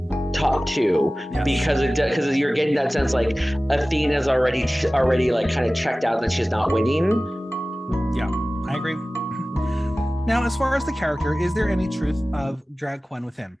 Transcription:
Already playing: tine electric piano E3 B3 F#4 G#4 D#5
0.10 fingered electric bass F#1, tine electric piano F#3 C#4 E4 G#4 A#4 D#5, kalimba G#5
0.53 kalimba A#5
0.94 kalimba G#5
1.31 fingered electric bass B1, tine electric piano B2 F#3 C#4, kalimba F#5
1.36 tine electric piano A#4 D#5
1.75 kalimba F#5
2.95 fingered electric bass C#2, tine electric piano C#3 G#3 E4
3.00 tine electric piano B4 D#5
3.40 fingered electric bass C#2
3.81 tine electric piano E5 G#5
4.04 tine electric piano D#5 F#5
4.45 tine electric piano C#5 E5
4.62 fingered electric bass D#2, tine electric piano B4 D#5
4.85 tine electric piano A#4 C#5
5.00 tine electric piano E3 B3 F#4
5.04 fingered electric bass E2, tine electric piano G#4 D#5
5.27 muted fingered electric bass stroke
5.44 fingered electric bass E2, tine electric piano D#5
5.68 tine electric piano E5
5.85 tine electric piano F#5
6.09 tine electric piano G#5
6.27 fingered electric bass F2
6.66 fingered electric bass F#2, tine electric piano F#3 C#4 E4 G#4 A#4 D#5
6.70 kalimba C#6
7.11 kalimba D#6
7.52 kalimba C#6
7.88 fingered electric bass B1, tine electric piano B2 F#3 A#3
7.92 tine electric piano D#4 C#5, kalimba B5
8.28 kalimba C6
8.33 kalimba C#6
8.74 kalimba D#6
9.15 kalimba C#6
9.52 fingered electric bass C#2, tine electric piano C#3 G#3 B3, kalimba B5
9.57 tine electric piano D#4 D#5
9.64 tine electric piano E4
9.97 fingered electric bass C#2, kalimba G#5
10.35 kalimba A#5 B5
10.80 kalimba B5
11.18 fingered electric bass D#2, kalimba A#5 B5
11.58 fingered electric bass B1, tine electric piano B2 F#3 A#3
11.63 tine electric piano D#4 C#5
11.85 muted fingered electric bass stroke
12.03 fingered electric bass B1

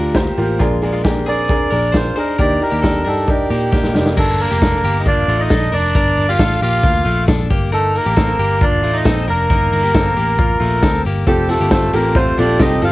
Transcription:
Already playing: picked electric bass D2, clean electric guitar D4 A#4, upright piano F4 G4 A#4
0.15 clean electric guitar A#3 G4, upright piano F4 G4 C5 A#5, kick, snare, closed hi-hat
0.37 picked electric bass A1, upright piano F4 G4 A#4, open hi-hat
0.59 picked electric bass A#1, clean electric guitar G#3 F4, upright piano D4 G#4 A#4, kick, closed hi-hat
0.82 upright piano D4 G#4 A#4, open hi-hat
0.93 clean electric guitar G#3 F4
1.04 clean electric guitar A#3 G4, upright piano D4 G#4 A#4, kick, snare, closed hi-hat
1.26 clean electric guitar C4 G#4, upright piano D4 G#4 A#4, melodica D5, open hi-hat
1.49 upright piano D4 G#4 A#4, kick, closed hi-hat
1.71 picked electric bass A#1, clean electric guitar D4 A#4, upright piano D4 G#4 A#4, open hi-hat
1.92 upright piano D4 G#4 A#4, clean electric guitar F4 C5, melodica C5, kick, snare, closed hi-hat
2.16 upright piano D4 G#4 A#4, clean electric guitar D#4 C5, melodica A#4, open hi-hat
2.39 picked electric bass D#2, upright piano D4 D#4 G4, clean electric guitar D4 A#4, melodica D5, kick, closed hi-hat
2.61 upright piano D4 D#4 G4, melodica A#4, open hi-hat
2.71 picked electric bass D#2, clean electric guitar A#3 G4
2.82 clean electric guitar D4 A4, upright piano D4 D#4 G4, kick, snare, closed hi-hat
3.05 picked electric bass G2, clean electric guitar D4 A#4, upright piano D4 D#4 G4, melodica A4, open hi-hat
3.28 upright piano D4 D#4 A#4, melodica G4, kick, closed hi-hat
3.50 picked electric bass A#2, clean electric guitar A#3 G4, upright piano D4 D#4 G4, open hi-hat
3.72 clean electric guitar A#3 G4, upright piano D4 D#4 G4, kick, snare
3.84 snare
3.94 picked electric bass F1, upright piano D4 D#4 G4, snare
4.06 snare
4.17 picked electric bass G1, trumpet A3, clean electric guitar D4 A#4, melodica A4, kick, crash
4.39 trumpet A#3, melodica A#4, open hi-hat
4.51 picked electric bass F1, clean electric guitar A#3 G4
4.62 clean electric guitar D4 A4, kick, snare, closed hi-hat
4.84 picked electric bass G1, clean electric guitar A#3 G4, open hi-hat
5.00 trumpet D#4, melodica D#5
5.05 clean electric guitar A#3 F4, trumpet D4, melodica D5, kick, closed hi-hat
5.28 picked electric bass A1, clean electric guitar A3 F4, open hi-hat
5.40 trumpet D#4, melodica D#5
5.50 picked electric bass A#1, clean electric guitar D4 A4, kick, snare, closed hi-hat
5.72 picked electric bass F1, clean electric guitar D4 A#4, trumpet D4, melodica D5, open hi-hat
5.95 picked electric bass G1, clean electric guitar D4 A#4, kick, closed hi-hat
6.17 picked electric bass G1, open hi-hat
6.29 clean electric guitar A#3 G4, trumpet F4, melodica F5
6.39 picked electric bass A1, clean electric guitar D4 A4, kick, snare, closed hi-hat
6.61 picked electric bass A#1, clean electric guitar A#3 G4, trumpet F4, melodica F5, open hi-hat
6.83 picked electric bass D2, clean electric guitar A#3 F4, kick, closed hi-hat
7.05 picked electric bass A#1, clean electric guitar A3 F4, open hi-hat
7.28 picked electric bass A#1, clean electric guitar D4 A4, kick, snare, closed hi-hat
7.50 picked electric bass G1, clean electric guitar A#3 G4, kick, open hi-hat
7.72 trumpet A3, clean electric guitar D#4 A#4, melodica A4, closed hi-hat
7.94 trumpet A#3, melodica A#4, open hi-hat
8.06 picked electric bass A1, clean electric guitar A#3 G4
8.16 clean electric guitar C4 A4, kick, snare, closed hi-hat
8.39 picked electric bass G1, clean electric guitar A#3 G4, open hi-hat
8.61 clean electric guitar A#3 F4, trumpet D4, melodica D5, kick, closed hi-hat
8.83 picked electric bass A1, clean electric guitar A3 F4, open hi-hat
8.93 trumpet D#4, melodica D#5
9.05 picked electric bass A#1, clean electric guitar C4 A4, kick, snare, closed hi-hat
9.27 picked electric bass F1, trumpet A#3, clean electric guitar D4 A#4, melodica A#4, open hi-hat
9.50 picked electric bass G1, clean electric guitar D#4 A#4, kick, closed hi-hat
9.72 picked electric bass G1, open hi-hat
9.83 clean electric guitar A#3 G4
9.94 picked electric bass G1, clean electric guitar C4 A4, kick, snare, closed hi-hat
10.16 picked electric bass A1, clean electric guitar A#3 G4, open hi-hat
10.38 clean electric guitar A#3 F4, kick, closed hi-hat
10.60 picked electric bass A#1, clean electric guitar A3 F4, open hi-hat
10.83 picked electric bass D2, clean electric guitar C4 A4, kick, snare, closed hi-hat
11.05 picked electric bass G1, clean electric guitar A#3 G4, open hi-hat
11.27 picked electric bass F1, trumpet G3, upright piano C4 F4 G4 A4, clean electric guitar C4 A4, melodica G4, kick, closed hi-hat
11.48 trumpet A3, upright piano C4 F4 G4 A4, melodica A4, open hi-hat
11.60 picked electric bass G1, clean electric guitar A#3 G4
11.70 trumpet A3, upright piano C4 F4 G4 C5, clean electric guitar C4 A4, melodica A4, kick, snare, closed hi-hat
11.93 picked electric bass A1, trumpet A#3, clean electric guitar A#3 G4, upright piano C4 F4 G4 A4, melodica A#4, open hi-hat
12.14 clean electric guitar A3 F4, upright piano C4 F4 G4 C5, trumpet C4, melodica C5, kick, closed hi-hat
12.37 picked electric bass A#1, clean electric guitar A3 F4, upright piano C4 F4 G4 A4, trumpet D4, melodica D5, open hi-hat
12.59 picked electric bass C2, upright piano C4 F4 G4 A4, clean electric guitar C4 G4, trumpet D#4, melodica D#5, kick, snare, closed hi-hat
12.81 picked electric bass G1, upright piano C4 F4 G4 A4, clean electric guitar C4 A4, trumpet F4, melodica F5, open hi-hat

